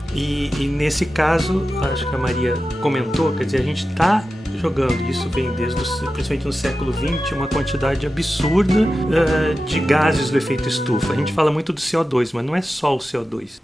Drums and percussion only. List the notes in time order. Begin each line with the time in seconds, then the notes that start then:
0.08 kick, ride
0.52 kick, snare, hi-hat pedal, ride
0.96 kick, ride
1.39 kick, snare, hi-hat pedal, ride
1.68 ride
1.83 kick, ride
2.27 kick, snare, hi-hat pedal, ride
2.55 ride
2.70 kick, ride
3.14 kick, snare, hi-hat pedal, ride
3.43 ride
3.57 kick, ride
4.01 kick, snare, hi-hat pedal, ride
4.31 ride
4.45 kick, ride
4.89 kick, snare, hi-hat pedal, ride
5.18 ride
5.33 kick, ride
5.76 kick, snare, hi-hat pedal, ride
6.05 ride
6.20 kick, ride
6.64 kick, snare, hi-hat pedal, ride
6.93 ride
7.08 kick, ride
7.51 kick, snare, hi-hat pedal, ride
7.80 ride
7.95 kick, ride
8.39 kick, snare, hi-hat pedal, ride
8.69 snare, ride
9.27 kick, snare, hi-hat pedal, ride
9.57 ride
9.71 kick, ride
10.14 kick, snare, hi-hat pedal, ride
10.58 kick, ride
10.87 ride
11.02 kick, snare, hi-hat pedal, ride